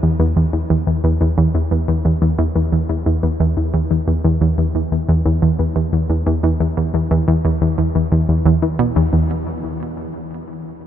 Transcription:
0.03 E2
0.20 E2
0.36 E2
0.53 E2
0.70 E2
0.87 E2
1.04 E2
1.21 E2
1.38 E2
1.54 E2
1.71 E2
1.88 E2
2.05 E2
2.22 E2
2.39 E2
2.56 E2
2.73 E2
2.89 E2
3.06 E2
3.23 E2
3.40 E2
3.57 E2
3.74 E2
3.91 E2
4.08 E2
4.24 E2
4.41 E2
4.58 E2
4.75 E2
4.92 E2
5.09 E2
5.26 E2
5.42 E2
5.59 E2
5.76 E2
5.93 E2
6.10 E2
6.27 E2
6.43 E2
6.60 E2
6.77 E2
6.94 E2
7.11 E2
7.28 E2
7.45 E2
7.61 E2
7.78 E2
7.95 E2
8.12 E2
8.29 E2
8.46 E2
8.62 E3
8.79 B2
8.96 E2
9.13 E2

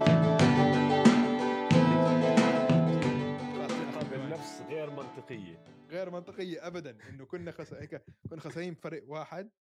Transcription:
Already playing: A3 D4 E4 A4
0.06 A1, kick
0.22 A3 D4 E4 A4
0.39 G1 G3 B3 D4 G4 A4, kick, closed hi-hat
0.56 D4 G4 A4
0.73 B3 D4 G4 A4
0.89 D4 G4 A4
1.05 G3 B3 D4 G4 A4, snare, closed hi-hat
1.23 D4 G4 A4
1.39 B3 D4 G4 A4
1.70 A1 A2 E3 B3 C4 E4, kick, closed hi-hat
1.74 A4
2.05 B3 C4 E4 A4
2.21 B3 C4 E4 A4
2.37 A2 E3 B3 C4 E4 A4, snare, closed hi-hat
2.55 B3 C4 E4 A4
2.69 E2, kick
2.87 B3 C4 E4 A4
3.02 G1 G3 B3 D4 G4 A4, kick, closed hi-hat
3.19 D4 G4 A4
3.38 B3 D4 G4 A4
3.53 D4 G4 A4
3.69 G3 B3 D4 G4 A4, snare, closed hi-hat
4.01 D2 A3 D4 E4 A4, kick
4.19 snare
4.35 D3 F#3 A3 D4 E4, closed hi-hat
4.39 A4
4.68 A3 D4 E4 A4
4.84 A3 D4 E4 A4
5.00 D3 F#3 A3 D4 E4 A4, kick, cross-stick, closed hi-hat
5.18 A3 D4 E4 A4
5.33 A1, kick
5.51 A3 D4 E4 A4
5.66 G1 G3 B3 D4 G4 A4, kick, closed hi-hat
5.84 D4 G4 A4
6.00 B3 D4 G4 A4
6.16 D4 G4 A4
6.32 G3 B3 D4 G4 A4, cross-stick, closed hi-hat
6.49 D4 G4 A4
6.65 B3 D4 G4 A4, kick

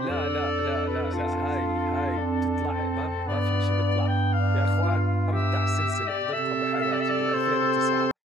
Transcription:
Already playing: C4 C5
0.09 F2 D4 A4 D5
0.87 B4
1.12 D4 F4 A4
2.17 C4 D4
2.72 C4
3.26 G2 B3 D5
4.08 G5
4.32 D4 F5
4.83 F4
5.33 G4 E5
6.08 D5
6.33 C3 C4 A4 E5
6.73 F5
6.81 E5
6.92 D5
7.00 E5
7.09 D5
7.34 C4 C5

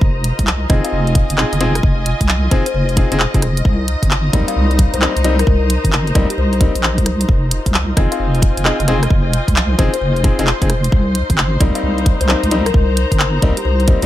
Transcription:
Already playing: D#4 C5 A#5
0.01 F1 F4 D#5, kick
0.17 D#5
0.24 closed hi-hat
0.39 C2, kick, closed hi-hat
0.47 clap
0.58 G#5
0.70 F1 C4 D#4 F4 G#4 D#5, kick, cross-stick, closed hi-hat
0.84 F5, closed hi-hat
0.93 F1
1.07 closed hi-hat
1.15 kick, closed hi-hat
1.30 F1, closed hi-hat
1.38 C4 D#4 F4 G#4 D#5, cross-stick, clap
1.53 F1 D#5, closed hi-hat
1.61 C4 D#4 F4 G#4, closed hi-hat
1.75 cross-stick, closed hi-hat
1.83 F1, kick
2.06 closed hi-hat
2.21 C2, kick, closed hi-hat
2.29 clap
2.51 F1 C4 D#4 F4 G#4 C5, kick, closed hi-hat
2.66 C5, closed hi-hat
2.74 F1 C5
2.89 closed hi-hat
2.97 C4 D#4 F4 G#4, kick, closed hi-hat
3.12 F1 C4 D#4 F4 G#4, closed hi-hat
3.20 clap
3.34 F1 C4 D#4 F4 G#4, kick, closed hi-hat
3.42 cross-stick, closed hi-hat
3.57 closed hi-hat
3.65 C2 D#4, kick
3.88 closed hi-hat
4.00 G1 C5 A#5, kick, closed hi-hat
4.11 clap
4.33 C2 G3 A#3 C4 D#4 D#5, kick, closed hi-hat
4.48 F5, closed hi-hat
4.56 C2
4.71 closed hi-hat
4.79 kick, closed hi-hat
4.94 C2 C5, closed hi-hat
5.02 G3 A#3 C4 D#4, cross-stick, clap
5.17 C2, closed hi-hat
5.24 G3 A#3 C4 D#4, closed hi-hat
5.39 A#4, cross-stick, closed hi-hat
5.47 C2, kick
5.70 closed hi-hat
5.84 G1, kick, closed hi-hat
5.93 clap
6.07 closed hi-hat
6.15 C2 G3 A#3 C4 D#4, kick, cross-stick, closed hi-hat
6.30 G4, closed hi-hat
6.38 C2 C5
6.53 C5, closed hi-hat
6.61 G3 A#3 C4 D#4, kick, closed hi-hat
6.75 A#1, closed hi-hat
6.83 clap
6.98 C2, kick, closed hi-hat
7.06 cross-stick, closed hi-hat
7.21 closed hi-hat
7.29 F1 F4 C5, kick
7.51 closed hi-hat
7.60 D#5
7.66 C2, kick, closed hi-hat
7.74 clap
7.97 F1 C4 D#4 F4 G#4 D#5 G#5, kick, cross-stick, closed hi-hat
8.12 F5, closed hi-hat
8.20 F1
8.35 closed hi-hat
8.42 kick, closed hi-hat
8.57 F1, closed hi-hat
8.65 C4 D#4 F4 G#4 D#5, cross-stick, clap
8.80 F1 D#5, closed hi-hat
8.88 C4 D#4 F4 G#4, closed hi-hat
9.03 cross-stick, closed hi-hat
9.10 F1, kick
9.33 closed hi-hat
9.48 C2, kick, closed hi-hat
9.56 clap
9.79 F1 C4 D#4 F4 G#4 C5, kick, closed hi-hat
9.94 C5, closed hi-hat
10.01 F1 C5
10.16 closed hi-hat
10.24 C4 D#4 F4 G#4, kick, closed hi-hat
10.39 F1 C4 D#4 F4 G#4, closed hi-hat
10.47 clap
10.62 F1 C4 D#4 F4 G#4, kick, closed hi-hat
10.70 cross-stick, closed hi-hat
10.84 closed hi-hat
10.92 C2 D#4, kick
11.15 closed hi-hat
11.27 G1 C5, kick, closed hi-hat
11.38 clap
11.60 C2 G3 A#3 C4 D#4 D#5, kick, cross-stick, closed hi-hat
11.73 F5 A#5, closed hi-hat
11.83 C2
11.98 closed hi-hat
12.06 kick, closed hi-hat
12.21 C2 C5, closed hi-hat
12.29 G3 A#3 C4 D#4, cross-stick, clap
12.43 C2, closed hi-hat
12.51 G3 A#3 C4 D#4, closed hi-hat
12.66 A#4, cross-stick, closed hi-hat
12.74 C2, kick
12.97 closed hi-hat
13.12 G1, kick, closed hi-hat
13.20 clap
13.42 C2 G3 A#3 C4 D#4, kick, closed hi-hat
13.57 G4, closed hi-hat
13.65 C2 C5
13.80 C5, closed hi-hat
13.88 G3 A#3 C4 D#4, kick, closed hi-hat

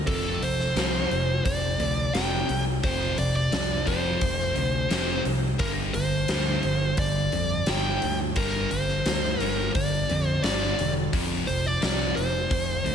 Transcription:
0.07 F1 F2 C3 F3 A4, kick, open hi-hat
0.41 F1 F2 C3 C5, open hi-hat
0.60 snare
0.76 C2 F2 C3 F3, snare, open hi-hat
1.10 F1 F2 C3, open hi-hat
1.45 F1 F2 C3 D5, kick, open hi-hat
1.80 D2 F2 C3, open hi-hat
2.13 F1 F2 C3 F3 G5, snare, open hi-hat
2.48 C2 F2 C3, open hi-hat
2.83 F1 F2 C3 F3 C5, kick, open hi-hat
3.17 F1 F2 C3 D5, open hi-hat
3.36 D5
3.52 C2 F2 C3, snare, open hi-hat
3.85 F1 F2 C3 F3 C5, kick, open hi-hat
4.20 F1 F2 C3, kick, open hi-hat
4.40 snare
4.54 D2 F2 C3, open hi-hat
4.89 F1 F2 C3 F3, snare, open hi-hat
5.23 C2 F2 C3, open hi-hat
5.58 G1 G2 D3 G3 A#4, kick, open hi-hat
5.94 G1 G2 D3 C5, open hi-hat
6.28 D2 G2 D3 G3, snare, open hi-hat
6.62 G1 G2 D3, open hi-hat
6.97 G1 G2 D3 D5, kick, open hi-hat
7.32 F2 G2 D3, open hi-hat
7.66 G1 G2 D3 G3 G5, snare, open hi-hat
8.02 D2 G2 D3, open hi-hat
8.36 G1 G2 D3 G3 A#4, kick, open hi-hat
8.71 G1 G2 D3 C5, open hi-hat
8.89 snare
9.06 D2 G2 D3, snare, open hi-hat
9.40 G1 G2 D3 G3 A#4, open hi-hat
9.75 G1 G2 D3 D5, kick, open hi-hat
10.09 F2 G2 D3, open hi-hat
10.28 C5
10.44 G1 G2 D3 G3 D5, snare, open hi-hat
10.79 E1 G2 D3, open hi-hat
11.13 F1 F2 C3 F3, kick, open hi-hat
11.47 F1 F2 C3 C5, open hi-hat
11.66 D5
11.81 C2 F2 C3 F3 D5, snare, open hi-hat
12.15 F1 F2 C3 C5, open hi-hat
12.50 F1 F2 C3, kick, open hi-hat
12.84 D2 F2 C3, open hi-hat

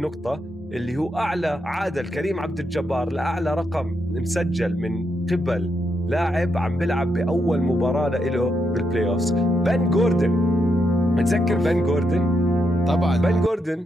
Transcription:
Already playing: F2 F3 G#3 E4 G#4 C#5
5.46 A#3
5.97 G#4
6.56 C5
13.09 G#3

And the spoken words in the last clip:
نقطة اللي هو أعلى عادل كريم عبد الجبار لأعلى رقم مسجل من قبل لاعب عم بيلعب بأول مباراة له بال playoffs بن جوردن متذكر بن جوردن طبعا. بن جوردن